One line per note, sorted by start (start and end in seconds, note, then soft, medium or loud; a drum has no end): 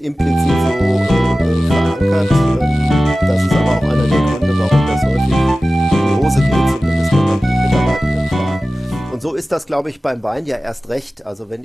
0.19 0.68 E2 medium
0.19 0.66 G5 medium
0.19 high conga soft
0.19 long guiro medium
0.49 0.70 E4 medium
0.49 0.70 G4 medium
0.49 0.71 B4 medium
0.49 high conga medium
0.49 short guiro medium
0.64 0.93 E5 medium
0.64 short guiro medium
0.79 1.04 G2 medium
0.79 high conga soft
0.79 long guiro medium
0.95 1.41 E5 medium
1.09 1.34 B1 medium
1.09 1.31 E4 medium
1.09 1.31 G4 medium
1.09 1.31 B4 medium
1.09 high conga medium
1.09 short guiro medium
1.24 short guiro medium
1.39 1.88 E2 medium
1.39 1.68 D5 medium
1.39 high conga soft
1.39 long guiro medium
1.70 1.91 E4 medium
1.70 1.92 G4 medium
1.70 1.92 B4 medium
1.70 1.84 E5 medium
1.70 high conga medium
1.70 short guiro medium
1.85 1.98 B4 medium
1.85 short guiro medium
2.00 2.25 G2 medium
2.00 2.42 B4 medium
2.00 high conga soft
2.00 long guiro medium
2.30 2.55 B1 medium
2.30 2.52 E4 medium
2.30 2.52 G4 soft
2.30 2.52 D5 medium
2.30 high conga medium
2.30 low conga medium
2.30 short guiro medium
2.45 short guiro medium
2.60 3.09 D2 medium
2.60 3.03 F#5 medium
2.60 high conga soft
2.60 long guiro medium
2.90 3.12 D4 medium
2.90 3.12 F#4 medium
2.90 3.12 A4 medium
2.90 high conga medium
2.90 short guiro medium
3.05 3.34 E5 medium
3.05 short guiro medium
3.21 3.46 F#2 medium
3.21 high conga soft
3.21 long guiro medium
3.36 3.78 E5 medium
3.51 3.75 A1 medium
3.51 3.72 D4 medium
3.51 3.72 F#4 medium
3.51 3.72 A4 medium
3.51 high conga medium
3.51 short guiro medium
3.66 short guiro medium
3.81 4.30 D2 medium
3.81 4.10 D5 medium
3.81 high conga soft
3.81 long guiro medium
3.97 low conga medium
4.11 4.32 D4 medium
4.11 4.32 F#4 medium
4.11 4.33 C5 medium
4.11 4.18 E5 medium
4.11 high conga medium
4.11 short guiro medium
4.26 4.33 D5 medium
4.26 short guiro medium
4.42 4.66 F#2 medium
4.42 4.88 D5 medium
4.42 high conga soft
4.42 long guiro medium
4.71 4.96 D2 medium
4.71 4.92 D4 medium
4.71 4.93 F#4 medium
4.71 4.93 A4 medium
4.71 high conga medium
4.71 low conga medium
4.71 short guiro medium
4.87 5.02 F#5 medium
4.87 short guiro medium
5.02 5.50 C2 medium
5.02 5.16 E5 medium
5.02 high conga soft
5.02 long guiro medium
5.17 5.24 G5 medium
5.31 5.53 E4 medium
5.31 5.53 G4 medium
5.31 5.53 C5 medium
5.31 5.46 G5 medium
5.31 high conga medium
5.31 short guiro medium
5.47 5.54 A5 loud
5.47 short guiro medium
5.62 5.86 E2 medium
5.62 6.18 G5 medium
5.62 high conga soft
5.62 long guiro medium
5.91 6.16 G2 medium
5.91 6.13 E4 medium
5.91 6.13 G4 medium
5.91 6.13 C5 medium
5.91 high conga medium
5.91 short guiro medium
6.07 short guiro medium
6.22 6.70 C2 medium
6.22 6.36 G5 medium
6.22 high conga soft
6.22 long guiro medium
6.37 6.53 E5 medium
6.37 low conga medium
6.52 6.73 E4 medium
6.52 6.73 G4 medium
6.52 6.73 C5 medium
6.52 6.68 G5 medium
6.52 high conga medium
6.52 short guiro medium
6.67 6.74 E5 medium
6.67 short guiro medium
6.82 7.06 E2 medium
6.82 7.10 E5 medium
6.82 high conga soft
6.82 long guiro medium
7.12 7.36 G2 medium
7.12 7.33 E4 medium
7.12 7.33 G4 medium
7.12 7.33 C5 medium
7.12 high conga medium
7.12 low conga medium
7.12 short guiro medium
7.27 short guiro medium
7.42 7.90 B1 medium
7.42 7.84 F#5 loud
7.42 high conga soft
7.42 long guiro medium
7.72 7.93 D4 medium
7.72 7.93 F#4 medium
7.72 7.93 B4 medium
7.72 high conga medium
7.72 short guiro medium
7.87 8.15 E5 medium
7.87 short guiro medium
8.02 8.26 D2 medium
8.02 high conga soft
8.02 long guiro medium
8.17 8.31 E5 medium
8.31 8.56 F#2 medium
8.31 8.53 D4 medium
8.31 8.53 F#4 medium
8.31 8.53 B4 medium
8.31 8.47 F#5 medium
8.31 high conga medium
8.31 short guiro medium
8.47 8.62 E5 medium
8.47 short guiro medium
8.61 9.10 B1 medium
8.61 9.48 D5 medium
8.61 high conga soft
8.61 long guiro medium
8.92 9.13 D4 medium
8.92 9.13 F#4 medium
8.92 9.13 B4 medium
8.92 high conga medium
8.92 short guiro medium
9.07 short guiro medium
9.22 9.46 D2 medium
9.22 high conga medium
9.22 long guiro medium
9.37 high conga loud
9.52 9.76 F#2 medium
9.52 9.73 D4 medium
9.52 9.73 F#4 medium
9.52 9.73 D5 loud
9.52 low conga loud
9.52 short guiro medium
9.67 low conga medium
9.67 short guiro medium